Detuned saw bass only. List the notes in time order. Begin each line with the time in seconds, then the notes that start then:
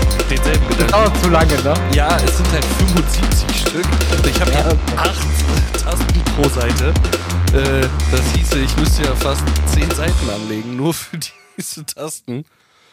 0.02 G1
1.41 F2
1.93 C2
2.79 G1
3.84 D2
4.70 D2
5.57 A1
6.44 D2
6.96 F2
7.48 D2
8.34 A1
9.21 D2
10.08 D2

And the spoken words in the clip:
denselben Das Gedanken. dauert zu lange, ne? Ja, es sind halt 75 Stück. Ich habe Ja, hier okay. acht Tasten pro Seite. Äh, das hieße, ich müsste ja fast zehn Seiten anlegen, nur für diese Tasten.